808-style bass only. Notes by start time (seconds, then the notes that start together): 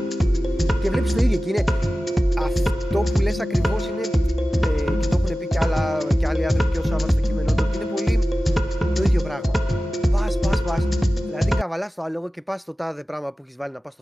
0.20 F1
0.59 F1
0.94 C2
1.19 G#1
2.17 F1
2.56 F1
2.91 C2
4.14 C2
4.53 C2
4.88 G1
5.12 E2
6.11 C2
6.50 C2
6.84 G1
7.09 G1
7.58 G1
8.07 F1
8.46 F1
8.81 C2
9.05 G#1
10.04 F1
10.43 F1
10.78 C2